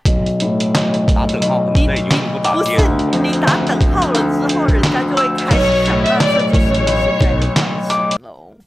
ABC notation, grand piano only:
X:1
M:4/4
L:1/8
Q:"Swing 16ths" 1/4=88
K:Bm
V:1 name="Grand piano" clef=bass
B,,, A,, B,,,2 B,,,3 d' | D,, =F,, D,,2 D,,3 e' | B,,, A,, B,,,2 B,,,3 d' |]